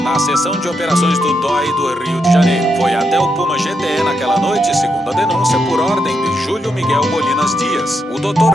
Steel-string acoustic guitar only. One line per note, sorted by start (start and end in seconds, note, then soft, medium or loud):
0.00 0.11 G3 medium
0.00 0.90 B3 medium
0.00 0.52 D4 medium
0.00 0.71 B4 medium
0.15 0.49 D3 medium
0.53 0.87 G3 medium
0.53 0.90 D4 medium
0.72 0.89 B4 medium
0.90 1.25 F3 medium
0.90 1.47 F4 medium
0.90 1.09 A4 medium
1.10 2.42 A4 medium
1.28 1.63 C4 medium
1.48 2.42 F4 medium
1.66 2.01 C3 medium
2.06 2.25 E3 medium
2.24 2.44 F3 medium
2.42 2.77 G2 medium
2.42 3.00 B3 medium
2.42 2.61 D4 medium
2.42 3.79 G4 medium
2.62 3.58 D4 medium
2.81 3.16 G3 medium
3.01 3.94 B3 medium
3.20 3.55 D3 medium
3.59 3.93 G3 medium
3.59 3.97 D4 medium
3.79 3.98 G4 medium
3.97 4.31 G2 medium
3.97 4.54 B3 medium
3.97 4.16 D4 medium
3.97 5.48 B4 medium
4.18 5.50 D4 medium
4.36 4.70 G3 medium
4.55 5.48 B3 medium
4.73 5.07 D3 medium
5.12 5.30 A2 medium
5.31 5.50 B2 medium
5.49 5.84 C3 medium
5.49 6.07 C4 medium
5.49 5.68 E4 medium
5.49 7.03 G4 medium
5.69 7.00 E4 medium
5.88 6.22 G3 medium
6.08 7.01 C4 medium
6.26 6.60 G2 medium
6.64 6.83 B2 medium
6.83 7.02 A2 medium
7.02 7.37 G2 medium
7.02 7.59 B3 medium
7.02 7.21 D4 medium
7.02 8.53 B4 medium
7.23 8.53 D4 medium
7.42 7.75 G3 medium
7.61 8.53 B3 medium
7.79 8.13 D3 medium
8.17 8.35 D3 medium
8.36 8.53 E3 medium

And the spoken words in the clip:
Na seção de operações do DOI do Rio de Janeiro. Foi até o Puma GTE naquela noite, segundo a denúncia, por ordem de Júlio Miguel Molinas Dias, o doutor